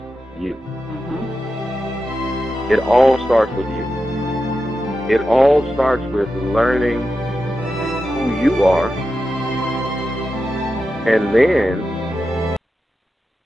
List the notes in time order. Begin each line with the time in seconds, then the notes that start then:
Already playing: C2 C3 E3 C4 E4 G4 C5
0.16 G3 C4 E4 C5
0.64 C2 C3 E3 G3 E4 G4 E5
0.89 G3
1.11 E3 C4 A4 E5
1.36 E4
1.60 G3 G4
1.83 C5
2.06 C4 E4 E5 C6
2.31 G5
2.53 B3 E4 G4 E5 B5
2.78 C5
3.02 E4
3.27 C4
3.48 C2 C3 F3 A3 D4 F4 A4 C5 A5
3.75 C4
3.93 A4
3.97 D4
4.21 F4
4.41 F3 D4 A4
4.65 D5
4.87 G3 F5 G5
5.11 D5
5.31 F3 A3 C5 F5
5.56 D5
5.77 F3 F4
6.02 D4
6.23 B1 B2 G3 D4 B4 D5
6.47 B3
6.69 G3 D4 G5
6.94 F4
7.15 D3 G4 D5
7.39 D5
7.61 E3 E4 F5 E6
7.84 G5
8.05 F3 D4 A4 D5 F5 D6
8.29 D5
8.51 G3 F4
8.74 D4
8.95 C2 C3 E3 G3 C4 E4 G4 E5 C6
9.19 G3
9.41 C4 E4
9.64 E4
9.87 E4 G4 E5
10.10 C5
10.33 A3 E5 A5
10.56 G5
10.77 D2 E3 G3 D5 E5 G5
11.01 C5
11.23 F3 E4
11.46 C4
11.68 E2 E3 G3 E4 G4 C5
11.90 A#3
12.12 E3 C4 A4 E5
12.35 G4